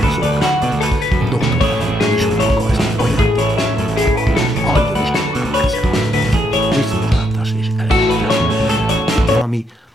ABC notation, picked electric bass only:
X:1
M:4/4
L:1/16
Q:1/4=152
K:A
V:1 name="Picked electric bass" clef=bass
D,, z D,,2 z2 B,, D,,2 z2 F,,2 z D,, E,, | A,,, z A,,,2 z2 F,, A,,,2 z2 C,,2 z A,,, G,,, | A,,, z A,,,2 z2 F,, A,,,2 z2 C,,2 z A,,, G,,, | D,, z D,,2 z2 B,, D,,2 z2 F,,2 z D,, B,,, |
A,,, z A,,,2 z2 F,, A,,, z8 | A,,,3 A,,2 E,, z C,,2 A,,,2 z2 A,,, A,, z |]